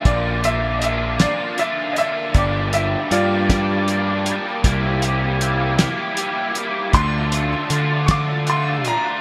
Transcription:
0.03 fingered electric bass A#1, overdriven electric guitar A#2 D3 A#3 D4 F4, upright piano D5, kick, closed hi-hat
0.42 overdriven electric guitar A#3 D4 F4, upright piano E5, closed hi-hat
0.79 overdriven electric guitar D3 A#3 D4 F4, upright piano D#5, closed hi-hat
0.84 upright piano E5
1.19 overdriven electric guitar A#3 D4 F4, upright piano D5, snare, closed hi-hat
1.57 overdriven electric guitar D3 A#3 D4 F4, upright piano E5, closed hi-hat
1.93 overdriven electric guitar D4 F4, upright piano D#5, closed hi-hat
1.98 overdriven electric guitar A#3, upright piano E5
2.34 fingered electric bass G1, overdriven electric guitar G2 D3 G3 A#3 D4 G4, upright piano D5, kick, closed hi-hat
2.73 overdriven electric guitar G3 A#3 D4 G4, upright piano E5, closed hi-hat
3.11 fingered electric bass G2, overdriven electric guitar G3 A#3 D4 G4, upright piano F4 D5, closed hi-hat
3.49 overdriven electric guitar G3 A#3 D4 G4, kick, snare, closed hi-hat
3.88 overdriven electric guitar G3 A#3 D4 G4, closed hi-hat
4.26 overdriven electric guitar G3 A#3 D4 G4, closed hi-hat
4.64 fingered electric bass C2, overdriven electric guitar C3 G3 A#3 E4 G4, kick, closed hi-hat
5.02 overdriven electric guitar A#3 E4 G4, closed hi-hat
5.40 overdriven electric guitar G3 A#3 E4 G4, closed hi-hat
5.78 overdriven electric guitar A#3 E4 G4, snare, closed hi-hat
6.17 overdriven electric guitar G3 A#3 E4 G4, closed hi-hat
6.55 overdriven electric guitar A#3 E4 G4, closed hi-hat
6.93 fingered electric bass D2, overdriven electric guitar D3 A3 D4 F4, upright piano C6, kick, closed hi-hat
7.32 overdriven electric guitar A3 D4 F4, closed hi-hat
7.70 fingered electric bass D3, overdriven electric guitar D3 A3 D4 F4, closed hi-hat
8.06 overdriven electric guitar A3 D4 F4, upright piano C#6, kick, snare, closed hi-hat
8.11 upright piano D6
8.47 overdriven electric guitar D3 A3 D4 F4, upright piano C6, closed hi-hat
8.84 overdriven electric guitar A3 D4 F4, upright piano A#5, closed hi-hat

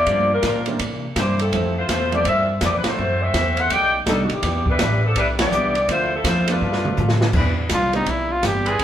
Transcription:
Already playing: saxophone section A#3 F4 G4 D5
0.06 upright bass G2, hollow-body jazz guitar G2 F3 A#3 D4, grand piano F3 G3 A3 A#3 D4, kick, ride
0.33 saxophone section G3 D4 F4 A#4
0.43 hollow-body jazz guitar G2 F3 A#3 D4, upright bass A#2, kick, snare, hi-hat pedal, ride
0.66 grand piano E3 G3 A#3 C4 D4, ride
0.79 upright bass C3, hollow-body jazz guitar C3 E3 A#3 D4, kick, ride
1.16 upright bass G2, hollow-body jazz guitar C3 E3 A#3 D4, saxophone section A#3 E4 G4 C5, kick, snare, hi-hat pedal, ride
1.39 saxophone section F3 C4 E4 A4, ride
1.52 upright bass F2, hollow-body jazz guitar F2 E3 A3 C4, grand piano F3 G3 A3 C4 E4, kick, ride
1.78 saxophone section A3 E4 F4 C5
1.89 upright bass E2, hollow-body jazz guitar F2 E3 A3 C4, kick, snare, hi-hat pedal, ride
2.12 grand piano F3 G3 A3 C4 E4, saxophone section B3 E4 G4 D5, ride
2.25 hollow-body jazz guitar F2 E3 A3 C4, upright bass G2, saxophone section C4 F4 A4 E5, kick, ride
2.61 hollow-body jazz guitar F2 E3 A3 C4, upright bass F2, saxophone section B3 E4 D5, kick, snare, hi-hat pedal, ride
2.65 saxophone section G4
2.78 saxophone section B4
2.84 saxophone section A3 E4 F#4 C5, muted upright bass stroke, snare, ride
2.97 hollow-body jazz guitar F#2 E3 A3 C4, upright bass F#2
3.22 saxophone section C4 F#4 A4 E5
3.34 upright bass E2, hollow-body jazz guitar F#2 E3 A3 C4, kick, snare, hi-hat pedal, ride
3.57 saxophone section E4 A4 C5 F#5, ride
3.70 upright bass B1, hollow-body jazz guitar B2 G3 A3 D#4, saxophone section D#4 A4 D5 G5, kick, ride
4.06 upright bass C2, hollow-body jazz guitar B2 G3 A3 D#4, grand piano D#3 G3 A3 B3 D4, saxophone section G3 D4 D#4 A4, kick, snare, hi-hat pedal, ride
4.24 saxophone section F#4
4.30 saxophone section E3 B3 D4 G4, muted upright bass stroke, ride
4.42 upright bass E2, hollow-body jazz guitar E3 B3 D4 G4, kick, snare, ride
4.66 saxophone section D4 E4, kick
4.70 saxophone section G3 B4
4.79 upright bass A1, hollow-body jazz guitar E3 B3 D4 G4, kick, snare, hi-hat pedal, ride
5.06 saxophone section F3 B3 D4 A4
5.15 upright bass B1, hollow-body jazz guitar E3 B3 D4 G4, saxophone section G3 D4 E4 B4, kick, ride
5.39 saxophone section B3 E4 G4 D5, snare, ride
5.51 upright bass C2, grand piano E3 G3 B3 D4 E4, hollow-body jazz guitar E3 B3 D4 G4, hi-hat pedal
5.75 ride
5.88 upright bass D2, hollow-body jazz guitar D3 F3 C4 E4, grand piano F3 A3 C4 D4 E4, saxophone section A3 E4 F4 C5, kick, ride
6.15 saxophone section F3 C4 E4 A4
6.24 upright bass F2, hollow-body jazz guitar D3 F3 C4 E4, saxophone section E4, kick, snare, hi-hat pedal, ride
6.28 saxophone section A3 F4 C5
6.48 grand piano G3 A3 B3 D4 F4, saxophone section D4 F4 B4, ride
6.52 saxophone section A3
6.61 upright bass G2, hollow-body jazz guitar G3 B3 F4 A4
6.73 snare
6.85 mid tom
6.97 upright bass A2, hollow-body jazz guitar G3 B3 F4 A4, floor tom, hi-hat pedal
7.09 snare
7.21 snare
7.33 upright bass E2, hollow-body jazz guitar C3 E3 B3 D4, saxophone section E3 C4 D4 B4, grand piano G3 B3 C4 D4 E4, kick, crash
7.69 upright bass C2, hollow-body jazz guitar C3 E3 B3 D4, kick, snare, hi-hat pedal, ride
7.74 trumpet F4
7.93 grand piano G3 B3 C4 D4 G4, trumpet D#4, ride
8.06 upright bass B1, hollow-body jazz guitar C3 E3 B3 D4, trumpet E4, kick, ride
8.32 trumpet F4
8.43 upright bass G1, hollow-body jazz guitar C3 E3 B3 D4, trumpet G4, kick, snare, hi-hat pedal, ride
8.64 saxophone section E3 C4 D4 B4, ride
8.68 trumpet G#4
8.79 upright bass E1, hollow-body jazz guitar E3 C4 D4, kick, ride

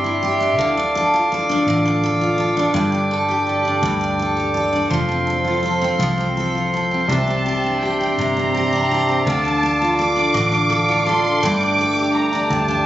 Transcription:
Already playing: fingered electric bass G1, steel-string acoustic guitar C3 D4 G4, tonewheel organ G4 D5 E5 C6
0.04 steel-string acoustic guitar E4
0.23 steel-string acoustic guitar G4
0.40 steel-string acoustic guitar D4
0.58 fingered electric bass D2, steel-string acoustic guitar D3, tonewheel organ A4 F5 D6
0.77 steel-string acoustic guitar D4
0.95 steel-string acoustic guitar A4
1.14 steel-string acoustic guitar F4
1.32 steel-string acoustic guitar A4
1.49 steel-string acoustic guitar D4
1.67 fingered electric bass A1, steel-string acoustic guitar D3
1.85 steel-string acoustic guitar D4
2.04 steel-string acoustic guitar A4
2.21 steel-string acoustic guitar F4
2.38 steel-string acoustic guitar A4
2.57 steel-string acoustic guitar D4
2.74 fingered electric bass G1, steel-string acoustic guitar G2, tonewheel organ A4 D5 G5
2.92 steel-string acoustic guitar D4
3.11 steel-string acoustic guitar A4
3.29 steel-string acoustic guitar G4
3.47 steel-string acoustic guitar A4
3.65 steel-string acoustic guitar D4
3.82 fingered electric bass D2, steel-string acoustic guitar G2
4.01 steel-string acoustic guitar D4
4.19 steel-string acoustic guitar A4
4.37 steel-string acoustic guitar G4
4.54 steel-string acoustic guitar A4
4.73 steel-string acoustic guitar D4
4.90 fingered electric bass F1, steel-string acoustic guitar F3, tonewheel organ C5 F5 C6
5.09 steel-string acoustic guitar C4
5.27 steel-string acoustic guitar A4
5.45 steel-string acoustic guitar F4
5.63 steel-string acoustic guitar A4
5.82 steel-string acoustic guitar C4
5.99 fingered electric bass C2, steel-string acoustic guitar F3
6.18 steel-string acoustic guitar C4
6.37 steel-string acoustic guitar A4
6.55 steel-string acoustic guitar F4
6.74 steel-string acoustic guitar A4
6.91 steel-string acoustic guitar C4
7.07 fingered electric bass C2, steel-string acoustic guitar C3, tonewheel organ G4 D5 E5, violin section A5
7.28 steel-string acoustic guitar C4
7.46 steel-string acoustic guitar G4
7.64 steel-string acoustic guitar D4
7.81 steel-string acoustic guitar G4, violin section G5
8.01 steel-string acoustic guitar C4
8.18 fingered electric bass G1, steel-string acoustic guitar C3, violin section A#5
8.37 steel-string acoustic guitar C4
8.55 steel-string acoustic guitar G4
8.73 steel-string acoustic guitar D4
8.91 steel-string acoustic guitar G4
9.08 steel-string acoustic guitar C4
9.26 fingered electric bass D2, steel-string acoustic guitar D3, tonewheel organ A4 F5 D6, violin section A5
9.45 steel-string acoustic guitar D4
9.63 steel-string acoustic guitar A4
9.82 steel-string acoustic guitar F4
9.99 steel-string acoustic guitar A4, violin section D6
10.16 steel-string acoustic guitar D4
10.34 fingered electric bass A1, steel-string acoustic guitar D3
10.52 steel-string acoustic guitar D4
10.70 steel-string acoustic guitar A4
10.89 steel-string acoustic guitar F4
11.06 steel-string acoustic guitar A4, violin section C6
11.24 steel-string acoustic guitar D4
11.43 fingered electric bass G1, steel-string acoustic guitar G2, tonewheel organ A3 D5 G5, violin section D6
11.61 steel-string acoustic guitar D4
11.78 steel-string acoustic guitar A4
11.97 steel-string acoustic guitar G4
12.14 violin section A#5
12.33 steel-string acoustic guitar D4
12.50 fingered electric bass D2, steel-string acoustic guitar G2, violin section A5
12.68 steel-string acoustic guitar D4

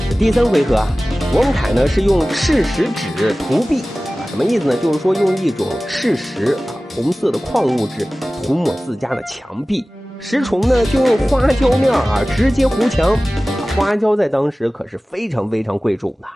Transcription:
Already playing: string section F3
0.01 detuned saw bass F1, overdriven electric guitar G3, tambourine
0.11 string section D#3 A3 C4 F4, kick, closed hi-hat, tambourine
0.23 overdriven electric guitar F3
0.33 detuned saw bass F1, overdriven electric guitar F3, snare, closed hi-hat, tambourine
0.45 grand piano C4 F4 A4 D#5, closed hi-hat, tambourine
0.55 overdriven electric guitar F3, snare, clap, closed hi-hat
0.67 detuned saw bass F1, snare
0.77 closed hi-hat, tambourine
0.89 kick, tambourine
0.99 detuned saw bass F1, overdriven electric guitar A3, closed hi-hat, tambourine
1.10 overdriven electric guitar F3, snare
1.21 detuned saw bass F1, overdriven electric guitar F3, grand piano C4 F4 A4 D#5, snare, closed hi-hat, tambourine
1.32 overdriven electric guitar A3, closed hi-hat, tambourine
1.43 detuned saw bass F1, snare, clap, closed hi-hat, tambourine
1.54 overdriven electric guitar F4, kick
1.65 overdriven electric guitar F3, grand piano C4 F4 A4 D#5, closed hi-hat, tambourine
1.76 detuned saw bass F1, overdriven electric guitar D#3, closed hi-hat, tambourine
1.87 overdriven electric guitar A3, string section G4, kick, closed hi-hat, tambourine
1.98 closed hi-hat
2.08 detuned saw bass F1, closed hi-hat, tambourine
2.20 grand piano C4 F4 A4 D#5, closed hi-hat, tambourine
2.30 snare, clap, closed hi-hat, tambourine
2.42 detuned saw bass F1, overdriven electric guitar F4, kick
2.52 overdriven electric guitar A3, snare, closed hi-hat, tambourine
2.64 snare, closed hi-hat, tambourine
2.74 overdriven electric guitar F3, closed hi-hat, tambourine
2.86 snare
2.96 overdriven electric guitar F3, tambourine
3.08 tambourine
3.18 overdriven electric guitar F3, clap, closed hi-hat, tambourine
3.30 snare
3.40 grand piano C4 F4 A4 G5, snare, tambourine
3.52 overdriven electric guitar D#3, open hi-hat, tambourine
3.62 string section D3 F3 G3 A#3 F4, closed hi-hat, tambourine, downlifter
3.84 snare, closed hi-hat, tambourine
3.95 grand piano A#3 F4 G4 D5, closed hi-hat, tambourine
4.06 flute G5, closed hi-hat, tambourine
4.17 flute G5, snare
4.27 closed hi-hat, tambourine
4.40 tambourine
4.49 closed hi-hat, tambourine
4.61 snare
4.71 grand piano A#3 F4 G4 D5, snare, closed hi-hat, tambourine
4.83 closed hi-hat, tambourine
4.93 closed hi-hat, tambourine
5.15 grand piano A#3 F4 G4 D5, flute F5, closed hi-hat, tambourine
5.27 flute F5, closed hi-hat, tambourine
5.37 closed hi-hat, tambourine
5.49 closed hi-hat
5.59 closed hi-hat, tambourine
5.70 grand piano A#3 F4 G4 D5, closed hi-hat, tambourine
5.80 flute D5, closed hi-hat, tambourine
5.93 flute D5
6.02 closed hi-hat, tambourine
6.14 tambourine
6.24 closed hi-hat, tambourine
6.36 snare
6.46 grand piano A#3 F4 G4 D5, snare, closed hi-hat, tambourine
6.58 snare, tambourine
6.68 closed hi-hat, tambourine
6.90 open hi-hat, tambourine
7.02 tambourine
7.12 string section D#3 A3 C4, closed hi-hat, tambourine
7.34 snare, closed hi-hat, tambourine
7.46 grand piano C4 F4 A4 D#5, closed hi-hat, tambourine
7.56 flute G5, closed hi-hat, tambourine
7.68 flute G5, snare
7.78 closed hi-hat, tambourine
7.90 tambourine
8.00 closed hi-hat, tambourine
8.11 snare
8.22 grand piano C4 F4 A4 D#5, snare, closed hi-hat, tambourine
8.33 closed hi-hat, tambourine
8.44 closed hi-hat, tambourine
8.65 grand piano C4 F4 A4 D#5, closed hi-hat, tambourine
8.77 closed hi-hat, tambourine
9.09 flute F5
9.21 flute F5
9.75 swell
10.62 string section D3 F3 G3 A#3 F4, kick, closed hi-hat, crash, tambourine
10.74 overdriven electric guitar G3
10.85 detuned saw bass G1, overdriven electric guitar G3, snare, closed hi-hat, tambourine
10.96 grand piano A#3 F4 G4 D5, closed hi-hat, tambourine
11.06 overdriven electric guitar G3, flute G5, snare, clap, closed hi-hat, tambourine
11.18 detuned saw bass G1, flute G5, snare
11.28 closed hi-hat, tambourine
11.40 kick, tambourine
11.50 detuned saw bass G1, overdriven electric guitar A#3, closed hi-hat, tambourine
11.62 overdriven electric guitar G3, snare
11.72 detuned saw bass G2, overdriven electric guitar G3, grand piano A#3 F4 G4 D5, snare, closed hi-hat, tambourine
11.84 detuned saw bass D2, overdriven electric guitar C4, closed hi-hat, tambourine
11.94 detuned saw bass D2, snare, clap, closed hi-hat, tambourine
12.06 overdriven electric guitar G4, kick
12.16 overdriven electric guitar G3, grand piano A#3 F4 G4 D5, flute F5, closed hi-hat, tambourine
12.27 detuned saw bass G1, overdriven electric guitar F3, flute F5, closed hi-hat, tambourine
12.37 overdriven electric guitar A#3, string section G4, kick, closed hi-hat
12.49 closed hi-hat
12.59 detuned saw bass G1, closed hi-hat, tambourine
12.71 grand piano A#3 F4 G4 D5, closed hi-hat, tambourine
12.81 flute D5, snare, clap, closed hi-hat
12.93 detuned saw bass G1, overdriven electric guitar G4, flute D5, kick
13.03 overdriven electric guitar A#3, closed hi-hat, tambourine
13.15 kick, tambourine
13.25 detuned saw bass G1, overdriven electric guitar G3, closed hi-hat, tambourine
13.37 snare
13.47 detuned saw bass G2, overdriven electric guitar G3, grand piano A#3 F4 G4 D5, snare, closed hi-hat, tambourine
13.59 detuned saw bass D2, snare, tambourine
13.69 detuned saw bass D2, overdriven electric guitar D4, clap, closed hi-hat, tambourine
13.80 snare

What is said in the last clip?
第三回合啊，王凯呢是用赤石纸涂壁啊，什么意思呢？就是说用一种赤石啊，红色的矿物质涂抹自家的墙壁。石崇呢就用花椒面啊直接糊墙啊，花椒在当时可是非常非常贵重的，